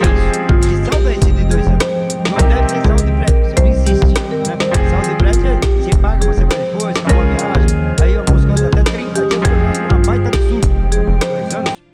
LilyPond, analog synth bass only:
\new Staff \with { instrumentName = "Analog synth bass" } { \clef bass \time 4/4 \key f \minor \tempo 4 = 102 f,,8 r16 g,,8. r8 f,,8. f,,16 r4 | c,8 r16 des,8. r8 c,8. c,16 r4 | f,,8 r16 g,,8. r8 f,,8. f,,16 r4 | des,8 r16 ees,8. r8 des,8. des,16 r4 |
f,,8 r16 g,,8. r8 f,,8. f,,16 r4 | }